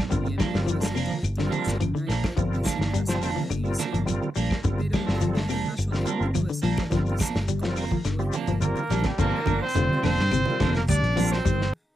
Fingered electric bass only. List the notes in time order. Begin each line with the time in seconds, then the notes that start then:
0.12 G1
0.54 G1
0.96 F1
1.23 G1
1.67 G1
2.09 A#1
2.38 G1
2.79 G1
3.22 F1
3.50 G1
3.93 G1
4.37 A#1
4.65 G1
5.08 G1
5.49 F1
5.78 G1
6.21 G1
6.63 A#1
6.92 G1
7.35 G1
7.76 F1
8.05 G1
8.48 G1
8.90 A#1
9.19 G1
9.47 G1
9.75 F1
10.04 F1
10.18 G2
10.31 G1
10.61 F1
10.89 D2
11.02 A#1
11.46 G1